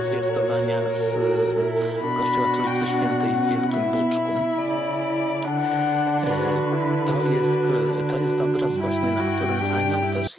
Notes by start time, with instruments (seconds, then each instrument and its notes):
Already playing: cello A#2, violin F#4 C#5, viola F#4
0.29 violin A#4
1.17 viola F#4
1.59 viola E4
2.00 cello B2, viola D4, violin F#4 B5
2.67 violin G5
2.87 viola D4, violin F#5
3.31 viola C#4
3.72 viola B3, violin E4 E5
4.17 viola E4
4.59 cello C#3, violin D5
5.43 cello D3, viola D4, violin D4 F#5
6.30 violin F#4 B4
6.72 violin E4
7.14 violin D4, viola F#4
7.97 violin D4, viola F#4
8.79 cello G2, viola E4, violin E4 G5
9.20 violin F#4
9.61 viola D4, violin G4
10.02 viola E4